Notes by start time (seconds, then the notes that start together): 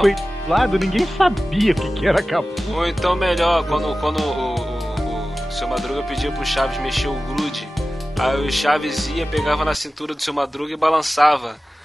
Already playing: D#1 D#3 D#4 F4 G4 D5 D#5 G5
0.04 closed hi-hat
0.17 closed hi-hat
0.41 D1
0.56 D#1 D#3 D#4 F4 G4 D5, kick
0.82 cross-stick
0.99 snare
1.36 D#1 D#3 D#4 F4 G4 D5, kick, closed hi-hat
1.61 closed hi-hat
1.76 G#1 G#3 C4 D#4 G4 A#4 C5, kick, closed hi-hat
2.17 closed hi-hat
2.57 G#1, snare, closed hi-hat
2.96 G#1 G#3 D#4 G4 A#4 C5 D#5, kick, closed hi-hat
3.37 D#5, closed hi-hat
3.76 G#3 D#4 G4 A#4 C5
4.00 D#2
4.17 F5, snare
4.29 G#1
4.57 G#1 D#5, kick, closed hi-hat
4.81 closed hi-hat
4.96 D#1 D#3 D#4 F4 G4 D5 F5, kick, closed hi-hat
5.37 closed hi-hat
5.77 F1, snare, closed hi-hat
6.17 D#1 D#3 D#4 F4 G4 F5 G5, kick, closed hi-hat
6.57 closed hi-hat
6.96 D#1 D#3 D#4 F4 G4 D5, kick
7.38 snare
7.76 D#1 D#3 D#4 F4 G4 C5, kick, closed hi-hat
8.00 closed hi-hat
8.16 G#1 G#3 C4 D#4 G4 A#4 C5, kick, closed hi-hat
8.57 closed hi-hat
8.97 G#1, snare, closed hi-hat
9.37 G#1 G#3 D#4 G4 A#4 C5 A#5, kick, closed hi-hat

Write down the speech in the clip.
foi lado, ninguém sabia o que, que era Acapulco. Ou então melhor, quando, quando o, o, o, o seu Madruga pediu pro Chaves mexer o grude, aí o Chaves ia, pegava na cintura do seu Madruga e balançava.